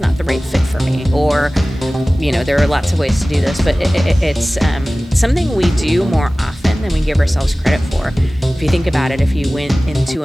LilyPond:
<<
  \new Staff \with { instrumentName = "Analog synth bass" } { \clef bass \time 4/4 \key c \phrygian \tempo 4 = 118 c,16 r16 c16 c,16 c,16 r16 c16 r16 c,8 c16 c,16 c,16 r16 c16 c16 | f,,16 r16 f,16 f,,16 f,,16 r16 f,16 r16 f,,16 f,16 f,16 f,,16 f,,16 r16 f,16 f,16 | bes,,16 r16 bes,16 bes,,16 bes,,16 r16 bes,16 r16 bes,,8 bes,16 bes,,16 bes,,16 r16 bes,16 bes,16 | ees,16 r16 ees,,16 ees,16 ees,16 r16 ees,,16 r16 ees,8 ees,,16 ees,16 ees,16 r16 ees,,16 ees,,16 |
c,16 r16 c16 c,16 c,16 r16 c16 r16 c,8 c16 c,16 c,16 r16 c16 c16 | }
  \new DrumStaff \with { instrumentName = "Drums" } \drummode { \time 4/4 <hh bd tamb>16 hh16 <hho cymr tamb>16 tamb16 <hh bd sn tamb>16 hh16 <hho cymr tamb>16 <hh tamb>16 <hh bd tamb>8 <hho cymr tamb>16 tamb16 <hh bd sn tamb>16 hh16 <hho cymr tamb>16 <hh tamb>16 | <hh bd tamb>16 <hh tamb>16 <hho cymr tamb>16 <hh tamb>16 <hh bd sn tamb>16 <hh tamb>16 <hho cymr tamb>16 <hh tamb>16 <hh bd sn tamb>16 <hh sn>16 <hho cymr tamb>16 <hh sn tamb>16 <hh bd sn tamb>16 <hh tamb>16 <hho cymr sn tamb>16 <hh sn tamb>16 | <cymc hh bd tamb>16 hh16 <hho cymr tamb>16 tamb16 <hh bd sn tamb>16 hh16 <hho cymr tamb>16 <hh tamb>16 <hh bd tamb>8 <hho cymr tamb>16 tamb16 <hh bd sn tamb>16 hh16 <hho cymr tamb>16 <hh tamb>16 | <hh bd tamb>16 hh16 <hho cymr tamb>16 tamb16 <hh bd sn tamb>16 hh16 <hho cymr tamb>16 <hh tamb>16 <hh bd tamb>8 <hho cymr tamb>16 tamb16 <hh bd sn tamb>16 hh16 <hho cymr tamb>16 <hh tamb>16 |
<hh bd tamb>16 hh16 <hho cymr tamb>16 tamb16 <hh bd sn tamb>16 hh16 <hho cymr tamb>16 <hh tamb>16 <hh bd tamb>8 <hho cymr tamb>16 tamb16 <hh bd sn tamb>16 hh16 <hho cymr tamb>16 <hh tamb>16 | }
>>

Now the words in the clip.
not the right fit for me. Or you know, there are lots of ways to do this, but it, it, it's um, something we do more often than we give ourselves credit for. If you think about it, if you went into